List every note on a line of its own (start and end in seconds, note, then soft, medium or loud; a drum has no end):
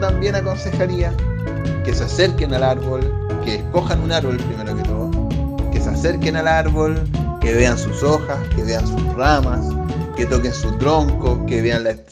0.00 0.29 C#5 loud
0.09 0.50 E1 medium
0.09 0.79 C#3 medium
0.09 0.79 E4 medium
0.09 0.14 G#4 medium
0.09 kick loud
0.09 closed hi-hat medium
0.15 0.82 A4 medium
0.26 0.74 D5 medium
0.26 closed hi-hat medium
0.54 closed hi-hat medium
0.63 0.96 E1 medium
0.72 1.16 A4 medium
0.72 snare loud
0.72 closed hi-hat medium
1.00 1.17 B1 loud
1.00 kick medium
1.00 closed hi-hat medium
1.19 1.43 A1 medium
1.19 1.48 B4 medium
1.19 kick medium
1.19 closed hi-hat medium
1.46 1.63 G#1 medium
1.46 1.93 C#4 medium
1.46 1.90 E4 medium
1.46 1.93 A4 medium
1.46 2.06 C#5 loud
1.46 closed hi-hat medium
1.64 1.89 F#1 loud
1.64 snare loud
1.64 closed hi-hat medium
1.92 2.08 E1 loud
1.92 2.61 B3 medium
1.92 2.62 E4 medium
1.92 1.97 G4 medium
1.92 kick loud
1.92 closed hi-hat medium
1.98 2.64 G#4 medium
2.10 2.35 E1 loud
2.10 3.44 G#4 medium
2.10 closed hi-hat medium
2.25 snare soft
2.38 kick medium
2.38 closed hi-hat medium
2.47 2.80 E1 medium
2.56 snare loud
2.56 closed hi-hat medium
2.83 3.00 E1 medium
2.83 closed hi-hat medium
3.02 3.27 F#1 medium
3.02 kick medium
3.02 closed hi-hat medium
3.29 3.45 G#1 medium
3.29 3.76 B3 medium
3.29 3.76 E4 medium
3.29 3.76 G#4 loud
3.29 3.38 E5 medium
3.29 closed hi-hat medium
3.38 3.47 F#5 medium
3.48 3.90 G#5 medium
3.48 snare medium
3.62 3.74 E1 medium
3.75 3.83 G1 medium
3.75 snare medium
3.84 3.92 G#1 medium
3.84 snare medium
3.93 4.32 A1 loud
3.93 4.59 C#4 medium
3.93 4.59 E4 medium
3.93 4.00 G#4 medium
3.93 kick loud
3.93 crash medium
3.99 4.62 A4 medium
4.21 4.40 B4 loud
4.21 closed hi-hat medium
4.30 4.51 E1 medium
4.39 4.69 A4 medium
4.39 snare loud
4.39 closed hi-hat medium
4.53 closed hi-hat soft
4.66 4.75 A1 loud
4.66 4.87 F#4 loud
4.66 closed hi-hat medium
4.76 4.84 E2 medium
4.76 snare soft
4.85 5.10 E2 medium
4.85 5.18 E4 medium
4.85 kick medium
4.85 closed hi-hat medium
5.13 5.29 A2 medium
5.13 kick medium
5.13 closed hi-hat medium
5.17 5.30 C#4 medium
5.30 5.43 C#2 medium
5.30 6.47 C#4 medium
5.30 snare loud
5.30 closed hi-hat loud
5.58 5.67 C2 medium
5.58 5.71 C#4 medium
5.58 5.71 E4 medium
5.58 5.71 A4 medium
5.58 kick medium
5.58 closed hi-hat medium
5.67 5.75 C#2 medium
5.76 6.09 D2 loud
5.76 6.42 D3 medium
5.76 6.42 F4 medium
5.76 5.84 G#4 medium
5.76 kick loud
5.76 closed hi-hat medium
5.82 6.45 A4 medium
6.04 closed hi-hat medium
6.13 6.33 E2 medium
6.22 snare loud
6.22 closed hi-hat loud
6.49 6.58 D2 medium
6.49 closed hi-hat medium
6.59 6.67 D2 medium
6.68 6.93 A1 medium
6.68 kick medium
6.68 closed hi-hat medium
6.96 7.12 D3 loud
6.96 kick medium
6.96 closed hi-hat medium
7.05 closed hi-hat soft
7.14 7.27 D2 medium
7.14 7.44 F4 medium
7.14 snare loud
7.14 closed hi-hat medium
7.41 7.50 G1 medium
7.41 7.54 D4 medium
7.41 7.54 F4 medium
7.41 7.61 A4 loud
7.41 7.55 A4 medium
7.41 kick medium
7.41 closed hi-hat medium
7.51 7.59 G#1 medium
7.59 7.92 A1 loud
7.59 8.25 C#4 medium
7.59 8.26 E4 medium
7.59 8.25 A4 medium
7.59 7.86 C#5 medium
7.59 kick loud
7.59 closed hi-hat medium
7.74 snare soft
7.88 8.54 B4 loud
7.88 closed hi-hat medium
7.97 8.17 E1 medium
8.05 snare loud
8.05 closed hi-hat loud
8.33 8.42 A1 medium
8.33 closed hi-hat medium
8.43 8.51 E2 medium
8.43 snare soft
8.51 8.76 E2 loud
8.51 8.79 A4 medium
8.51 kick medium
8.51 closed hi-hat medium
8.79 8.95 A2 medium
8.79 9.24 F#4 loud
8.79 kick medium
8.79 closed hi-hat medium
8.89 closed hi-hat soft
8.96 9.09 C#2 loud
8.96 snare loud
8.96 closed hi-hat loud
9.25 9.34 C2 medium
9.25 9.38 C#4 medium
9.25 9.38 E4 medium
9.25 9.38 A4 medium
9.25 kick medium
9.25 closed hi-hat medium
9.34 9.42 C#2 medium
9.43 9.76 D2 loud
9.43 10.09 D4 medium
9.43 9.58 E4 medium
9.43 10.09 F#4 medium
9.43 10.10 A4 medium
9.43 kick loud
9.43 closed hi-hat medium
9.59 9.91 F#4 medium
9.71 closed hi-hat medium
9.80 10.00 E2 medium
9.89 10.19 A4 loud
9.89 snare loud
9.89 closed hi-hat loud
10.03 closed hi-hat soft
10.17 10.25 D2 medium
10.17 10.65 C#5 loud
10.17 closed hi-hat medium
10.26 10.34 D2 medium
10.26 snare soft
10.35 kick medium
10.35 closed hi-hat medium
10.49 10.61 D3 medium
10.63 10.71 A2 medium
10.63 11.11 A4 loud
10.63 kick medium
10.63 closed hi-hat medium
10.72 10.92 A1 medium
10.72 closed hi-hat soft
10.81 snare loud
10.81 closed hi-hat loud
10.95 11.07 C#2 medium
11.08 11.24 G#1 medium
11.08 11.21 D4 medium
11.08 11.52 E4 medium
11.08 11.21 F#4 medium
11.08 11.21 A4 medium
11.08 kick medium
11.08 closed hi-hat medium
11.26 11.65 A1 medium
11.26 11.77 C#4 medium
11.26 11.77 E4 medium
11.26 11.77 A4 medium
11.26 kick loud
11.26 closed hi-hat medium
11.54 closed hi-hat medium
11.64 11.77 E1 medium
11.72 snare loud
11.72 closed hi-hat loud